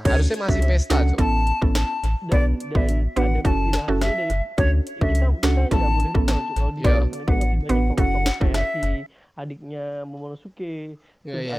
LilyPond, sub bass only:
\new Staff \with { instrumentName = "Sub bass" } { \clef bass \time 4/4 \key d \lydian \tempo 4 = 106 d,8 r16 cis,8. cis,8 a,,8. a,,8 r16 a,,16 r16 | b,,8 r16 a,,8. a,,8 fis,,8. fis,,8 r16 fis,,16 r16 | d,8 r16 cis,8. cis,8 a,,8. a,,8 r16 a,,16 r16 | b,,8 r16 a,,8. a,,8 fis,,8. fis,,8 r16 fis,,16 r16 | }